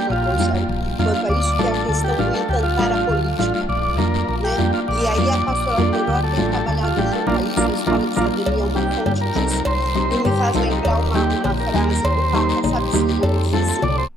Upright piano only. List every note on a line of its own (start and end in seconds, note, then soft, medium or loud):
0.39 0.60 A#3 medium
0.39 0.60 D4 medium
0.39 0.61 F4 medium
0.99 1.20 A#3 medium
0.99 1.20 D4 medium
0.99 1.20 F4 medium
1.58 1.80 A3 medium
1.58 1.80 D4 medium
1.58 1.80 F4 medium
2.18 2.39 A3 medium
2.18 2.40 D4 medium
2.18 2.40 G4 medium
2.78 2.99 A3 medium
2.78 2.99 D4 medium
2.78 3.00 F4 medium
3.38 3.59 A3 medium
3.38 3.60 D4 medium
3.38 3.60 F4 medium
3.98 4.19 A#3 medium
3.98 4.19 D4 medium
3.98 4.19 F4 medium
4.58 4.79 A#3 medium
4.58 4.79 D4 medium
4.58 4.79 F4 medium
5.17 5.39 A#3 medium
5.17 5.39 D4 medium
5.17 5.39 F4 medium
5.77 5.98 A#3 medium
5.77 5.99 D4 medium
5.77 5.99 F4 medium
6.37 6.58 A3 medium
6.37 6.58 D4 medium
6.37 6.59 F4 medium
6.97 7.18 A3 medium
6.97 7.18 D4 medium
6.97 7.18 F4 medium
7.27 7.37 A#3 medium
7.27 7.37 D4 medium
7.27 7.37 F4 medium
7.57 7.67 A#3 medium
7.57 7.67 D4 medium
7.57 7.67 F4 medium
7.87 7.97 A#3 medium
7.87 7.97 D4 medium
7.87 7.97 F4 medium
8.16 8.26 A#3 medium
8.16 8.26 D4 medium
8.16 8.26 F4 medium
8.76 8.97 C4 medium
8.76 8.97 D#4 medium
8.76 8.97 G4 medium
9.35 9.56 C4 medium
9.35 9.57 D#4 medium
9.35 9.57 A4 medium
9.95 10.16 C4 medium
9.95 10.16 D#4 medium
9.95 10.17 G4 medium
10.55 10.76 C4 medium
10.55 10.76 D#4 medium
10.55 10.76 A4 medium
11.14 11.35 A#3 medium
11.14 11.36 D#4 medium
11.14 11.36 G4 medium
11.75 11.96 A#3 medium
11.75 11.96 D#4 medium
11.75 11.96 G4 medium
12.34 12.55 A#3 medium
12.34 12.55 D#4 medium
12.34 12.55 G4 medium
12.93 13.14 A#3 medium
12.93 13.14 D#4 medium
12.93 13.14 G4 medium
13.53 13.74 C4 medium
13.53 13.74 F4 medium
13.53 13.74 A4 medium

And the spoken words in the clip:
já trouxeram quanto a isso, que é a questão do encantar a política. Né? E aí a Pastoral do Menor tem trabalhado junto a isso, a Escola de Cidadania é uma fonte disso, e me faz lembrar uma, uma frase do Papa, sabe, Cidinha? Ele diz assim,